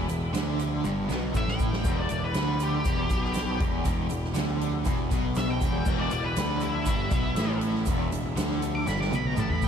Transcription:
0.09 E1 E2, closed hi-hat, shaker
0.34 D2 D3, snare, closed hi-hat, shaker
0.59 closed hi-hat, shaker
0.84 G1 G2, high tom, shaker
1.08 B1 B2, snare, shaker
1.33 A1 A2, kick, shaker
1.37 E5
1.48 G5, snare
1.59 kick, shaker
1.73 snare
1.84 E1 E2, kick, crash, shaker
1.99 D5
2.09 E1 E2 D5, closed hi-hat, shaker
2.24 B4
2.34 D2 D3, snare, closed hi-hat, shaker
2.60 G4, closed hi-hat, shaker
2.84 E1 E2, kick, closed hi-hat, shaker
3.09 B1 B2, kick, closed hi-hat, shaker
3.24 snare
3.34 snare, closed hi-hat, shaker
3.60 E1 E2, kick, closed hi-hat
3.85 E1 E2, kick, closed hi-hat, shaker
4.09 E1 E2, closed hi-hat, shaker
4.24 snare
4.34 D2 D3, snare, closed hi-hat, shaker
4.61 closed hi-hat
4.84 E1 E2, kick, closed hi-hat, shaker
5.10 B1 B2, kick, closed hi-hat, shaker
5.35 E5, snare, closed hi-hat, shaker
5.50 G5
5.60 E1 E2, kick, closed hi-hat, shaker
5.85 E1 E2, kick, crash, shaker
5.99 D5
6.11 E1 E2 D5, closed hi-hat, shaker
6.24 B4
6.36 D2 D3, snare, closed hi-hat, shaker
6.60 E4, closed hi-hat, shaker
6.86 G1 G2, kick, closed hi-hat, shaker
7.11 B1 B2, kick, closed hi-hat, shaker
7.36 A1 A2, snare, closed hi-hat, shaker
7.61 closed hi-hat
7.75 snare
7.85 E1 E2, kick, closed hi-hat, shaker
8.12 E1 E2, closed hi-hat, shaker
8.36 D2 D3, snare, closed hi-hat, shaker
8.51 snare
8.62 closed hi-hat, shaker
8.75 D6
8.86 G1 G2 B5, snare, shaker
9.00 D6, snare
9.11 B1 B2, high tom, shaker
9.15 B5
9.25 A#5, high tom
9.36 A1 A2 A5, mid tom, shaker
9.50 B5, mid tom
9.62 G5, floor tom, shaker

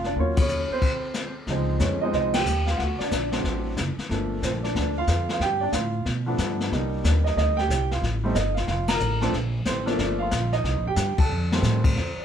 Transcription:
Already playing: F1
0.04 D4 D5, snare
0.16 D#2 F#3 A#3 C#4 F4, brush sweep, kick
0.20 C#5
0.37 kick, ride
0.41 C#4 C#5
0.48 hi-hat pedal
0.70 C4 C5, muted upright bass stroke
0.82 brush sweep, kick, crash
1.14 snare, hi-hat pedal
1.47 C#2 F3 G#3 C4 D#4, brush sweep, kick, snare
1.79 F2 C#4 C#5, kick, snare, hi-hat pedal
2.02 F3 G#3 C4 D#4 D#5
2.13 C2 D#5, brush sweep, kick, snare
2.18 D#4
2.33 G5, snare, ride
2.38 G4
2.45 D#2, hi-hat pedal
2.66 F5, snare
2.71 F4
2.77 D2 F#5, brush sweep, kick, snare
2.82 F#4
2.99 D4 D5, muted upright bass stroke, snare
3.10 A#1 D4 D5, kick, snare, hi-hat pedal
3.32 F#3 A3 C4 D4, snare
3.44 A1, brush sweep, kick, snare
3.77 F#1, kick, snare, hi-hat pedal
3.97 muted upright bass stroke, snare
4.09 G1 F3 A3 A#3 D4, brush sweep, kick, snare
4.42 A#1 C4 C5, kick, snare, hi-hat pedal
4.63 D4 D5, snare
4.75 D2 D4 D5, brush sweep, kick, snare
4.98 F4 F5
5.07 F2, kick, snare, hi-hat pedal
5.29 F4 F5, snare
5.40 G2 G4 G5, brush sweep, kick, snare
5.61 D4 D5
5.72 A2 F4 F5, kick, snare, hi-hat pedal
6.06 B2, brush sweep, kick, snare
6.26 F3 A3 B3 D4
6.38 G2, kick, snare, hi-hat pedal
6.60 snare
6.72 C2 G3 A#3 D4 D#4, brush sweep, kick, snare
7.04 D#2 D4 D5, kick, snare, hi-hat pedal
7.24 D#4 D#5, snare
7.36 D2 D#5, brush sweep, kick, snare
7.40 D#4
7.57 G4 G5, snare
7.69 C2, kick, snare, hi-hat pedal
7.91 F4 F5, snare
8.02 A1, brush sweep, kick, snare
8.24 G3 A3 C4 D#4
8.35 G1 D#4 D#5, kick, snare, hi-hat pedal
8.54 F4 F5, snare
8.67 F1 F5, brush sweep, kick, snare
8.71 F4
8.88 A#5, snare, ride
8.94 A#4
9.00 A1, hi-hat pedal
9.21 F3 A3 C4 D4 A5, snare
9.25 A4
9.33 A#1, brush sweep, kick, snare
9.65 A1 C4 C5, kick, snare, hi-hat pedal
9.86 F3 A3 A#3 D4 D5, snare
9.98 G1 D4 D5, brush sweep, kick, snare
10.19 F4 F5
10.31 A#1, kick, snare, hi-hat pedal
10.52 D#4 D#5, snare
10.64 C2, brush sweep, kick, snare
10.76 A#1
10.86 G1 G4 G5
10.96 G2, snare, hi-hat pedal
11.18 A4 A5, muted upright bass stroke, kick, crash
11.29 F2
11.52 D#3 G3 A3 C4, snare
11.62 A2, snare, hi-hat pedal
11.84 kick, crash
11.96 F2 C5, brush sweep, snare
12.17 D5, muted upright bass stroke

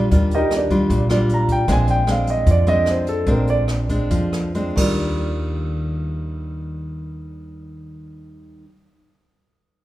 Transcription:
0.11 D#2 D#3 G3 D4 F4, kick, closed hi-hat
0.31 A#4 D#5, closed hi-hat
0.35 D#4 G4
0.51 cross-stick, closed hi-hat
0.57 D4 G4 A#4 D5
0.70 G3 D4 F4, kick, closed hi-hat
0.90 A#1 A#2, kick, closed hi-hat
1.10 G3 D4 F4, cross-stick, closed hi-hat
1.29 closed hi-hat
1.34 A#5
1.49 G5, kick, closed hi-hat
1.68 A#1 A#2 G#3 C4 D4, kick, cross-stick, closed hi-hat
1.72 G#5
1.87 G5, closed hi-hat
2.07 G#3 C4 D4, cross-stick, closed hi-hat
2.11 F5
2.27 D#5, closed hi-hat
2.46 F2 F3, kick, closed hi-hat
2.51 D5
2.66 G#3 C4 D4 D#5, closed hi-hat
2.86 cross-stick, closed hi-hat
2.91 C5
3.07 A4, closed hi-hat
3.26 A#1 A#2 G#3 C4 D4, kick, closed hi-hat
3.31 A#4
3.47 D5, closed hi-hat
3.68 cross-stick, closed hi-hat
3.89 G#3 C4 D4, kick, closed hi-hat
4.10 F2 F3, kick, closed hi-hat
4.33 cross-stick, closed hi-hat
4.55 G#3 C4 D4, closed hi-hat
4.76 D#2 D#3 G3 D4, kick, crash
4.81 F4

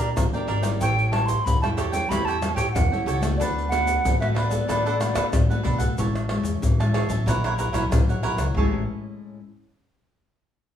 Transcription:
Already playing: A#2 A#3 D4 G4 A#5
0.16 D2 A#2, pandeiro, tamborim, shaker, surdo
0.33 A#3 D4 G4 A#4 D5 G5, pandeiro, shaker
0.47 G#1 D4 A#4 D5 G5, pandeiro, surdo
0.63 G3 C#4 E4 A#4 D5 G5, pandeiro, tamborim, shaker
0.81 A1 A2 G4 A4 C#5 G5, pandeiro, shaker, surdo
0.99 pandeiro, shaker
1.12 G3 C#4 E4 G4 A4 C#5 G5 A5, pandeiro, tamborim
1.26 C6, pandeiro, shaker, surdo
1.44 E2 E3 B5, pandeiro, shaker, surdo
1.62 G3 C#4 E4 A4 C#5 G5 A5, pandeiro, tamborim, shaker
1.77 G4 A4 C#5 G5, pandeiro, tamborim, shaker, surdo
1.91 G3 C#4 E4 A4 C#5 G5, pandeiro, shaker, surdo
2.09 E2 A2 G3 C#4 E4 G4 A4 C#5 G5 B5, pandeiro, tamborim, shaker, surdo
2.25 G4 A4 C#5 G5 A5, pandeiro, shaker
2.41 G3 C#4 E4 G4 A4 C#5 G5, pandeiro, tamborim, shaker
2.54 A2 G4 A4 C#5 G5, pandeiro, shaker, surdo
2.72 E2 E3 F#5, pandeiro, tamborim, shaker, surdo
2.91 G3 C#4 E4 A4 C#5 G5, pandeiro, shaker
3.06 C#2 G4 A4 C#5 G5, pandeiro, shaker, surdo
3.21 A3 B3 F#4 A4 C#5 G5, pandeiro, tamborim, shaker
3.37 D2 D3 D4 A4 B4 D5, pandeiro, shaker, surdo
3.42 F#5
3.58 pandeiro, shaker
3.69 A3 B3 D4 F#4 A4 B4 F#5, pandeiro, tamborim, shaker
3.73 F#5
3.87 pandeiro, shaker, surdo
4.05 A1 A2, pandeiro, shaker, surdo
4.20 A3 B3 F#4 A4 B4 E5 F#5, pandeiro, tamborim, shaker
4.34 D4 A4 B4 F#5, pandeiro, tamborim, surdo
4.49 A3 B3 F#4 A4 B4 D5 F#5, pandeiro, shaker, surdo
4.68 A1 D3 A3 B3 D4 F#4 A4 B4 F#5, pandeiro, tamborim, shaker, surdo
4.86 D4 A4 B4 F#5, pandeiro, shaker
5.00 A3 B3 D4 F#4 A4 B4 F#5, pandeiro, tamborim, shaker
5.15 D3 D4 A4 B4 F#5, pandeiro, tamborim, shaker, surdo
5.33 A1 A2, pandeiro, tamborim, shaker, surdo
5.50 A3 B3 F#4 A4 B4 F#5, pandeiro, shaker
5.63 B1 D4 A4 B4 F#5, pandeiro, surdo
5.78 A4 B4 F#5, pandeiro, shaker, surdo
5.98 A1 A2 G#3 C#4 E4 C#5 E5 A5, pandeiro, shaker, surdo
6.15 pandeiro, tamborim, shaker
6.29 G#3 C#4 E4 C#5 E5 A5, pandeiro, tamborim
6.43 E2, pandeiro, shaker, surdo
6.62 A1 E3, pandeiro, shaker, surdo
6.80 G#3 C#4 E4 C#5 E5 A5, pandeiro, tamborim, shaker
6.94 G#4 C#5 E5 A5, pandeiro, tamborim
7.09 A1 F#3 C#4 E4 C#5 E5 A5, pandeiro, shaker, surdo
7.26 A#1 A#2 E4 A#4 C#5 F#5, pandeiro, tamborim, shaker, surdo
7.44 E4 A#4 C#5 F#5, pandeiro, tamborim, shaker
7.58 E4 A#4 C#5 F#5, pandeiro, shaker, surdo
7.73 A#1 F#3 C#4 E4 A#4 C#5 F#5, pandeiro, tamborim, shaker
7.91 A#1 A#2, pandeiro, tamborim, shaker, surdo
8.09 A#4 C#5 F#5, pandeiro, shaker
8.22 F#3 C#4 E4 A#4 C#5 F#5, pandeiro
8.37 C#2 A#4 C#5 F#5, pandeiro, tamborim, shaker, surdo
8.54 A1 A2 G#3 C#4 E4 G#4 C#5 E5 A5, surdo

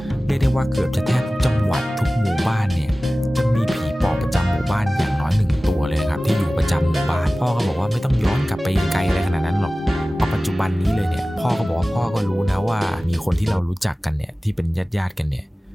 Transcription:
Already playing: F3 C#4 F4 C5 G#5
0.10 G1, mid tom, muted conga, low conga
0.29 floor tom, high conga
0.42 C2 C3 A#3 D#4 C5, kick, closed hi-hat, muted conga
0.62 high conga
0.74 C5, closed hi-hat, muted conga
0.93 C3 A#3 D#4 C5 D#5, high conga
1.07 C3 D#3 A#3 D#4, snare, closed hi-hat, high conga
1.40 D#2 C3 D#3 A#3 D#4 C5, kick, snare, closed hi-hat, muted conga
1.59 low conga
1.73 C3 D#3 A#3 D#4 F5, closed hi-hat
2.05 kick, closed hi-hat, muted conga, high conga
2.25 G5, closed hi-hat
2.38 snare, closed hi-hat, high conga
2.70 closed hi-hat, muted conga, low conga
2.89 kick, snare, high conga
3.02 C2 C3 A#3 D#4 C5, closed hi-hat
3.23 high conga
3.35 C5, closed hi-hat
3.55 D#5, high conga
3.68 C3 D#3 A#3 D#4, snare, closed hi-hat, muted conga, high conga
4.00 A#1 C3 D#3 A#3 D#4 C5, kick, closed hi-hat, muted conga
4.09 C#5
4.21 low conga
4.34 C3 D#3 A#3 D#4 F5, kick, closed hi-hat
4.66 closed hi-hat, muted conga, high conga
4.86 G5
4.99 snare, closed hi-hat, muted conga, high conga
5.31 G#1, closed hi-hat, muted conga, low conga
5.50 kick, snare, closed hi-hat, high conga
5.63 C#2 C#3 C#4 F4 C5, kick, closed hi-hat, muted conga
5.83 high conga
5.96 D#5, closed hi-hat
6.15 C#3 C#4 F4 G4 C#5, high conga
6.28 C#3 F3 C4 F4, snare, closed hi-hat, muted conga, high conga
6.61 F2 C#3 F3 C4 C#4 F4 G#4, kick, closed hi-hat, muted conga
6.68 C5
6.81 low conga
6.94 C#3 F3 C4 F4 F5, closed hi-hat
7.14 D#5
7.26 kick, closed hi-hat, high conga
7.46 C#5, closed hi-hat
7.60 C5, snare, closed hi-hat, high conga
7.91 closed hi-hat, low conga
8.10 kick, snare, high conga
8.24 D#2 C#3 D#3 F3 A#3 C#4 F4 G4, kick, snare, crash
8.58 C#5
8.76 D#2 C#3 D#3 F3 A#3 C#4 F4 G4 F5, kick, snare
9.08 D#2 C#3 D#3 F3 A#3 C#4 F4 G4, kick, snare
9.24 G5
9.87 D#2 C#3 D#3 F3 A#3 C#4 F4 G4, kick, snare
10.19 D#2 C#3 D#3 F3 A#3 C#4 F4 G4, kick, snare, crash
10.85 E2 E3 B3 D#4 G#4 F#5, kick, closed hi-hat
11.05 high conga
11.17 closed hi-hat, muted conga
11.36 D#3 E3 B3 G#4 E5, high conga
11.50 snare, closed hi-hat, muted conga, high conga
11.82 G#2 E3 B3 D#4 G#4 C#5, kick, closed hi-hat, muted conga
12.02 low conga
12.15 B4, closed hi-hat, muted conga
12.48 kick, closed hi-hat
12.68 closed hi-hat
12.81 snare, closed hi-hat, muted conga, high conga
12.99 low conga
13.13 closed hi-hat, muted conga, low conga
13.31 kick, closed hi-hat, high conga
13.46 E2 A#4, closed hi-hat, muted conga

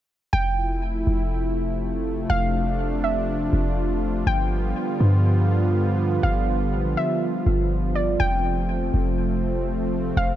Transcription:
0.33 F1 C3 F3 A3 E4 F4 G5
1.07 F1
2.30 F1 D4 F5
3.04 E5
3.53 F1
4.27 G1 D3 G3 B3 G5
5.01 G2
6.23 G1 F5
6.73 A1
6.97 E5
7.46 G1
7.95 D5
8.20 F1 C3 A3 C4 G5
8.94 F1
10.17 F1 G4 F5

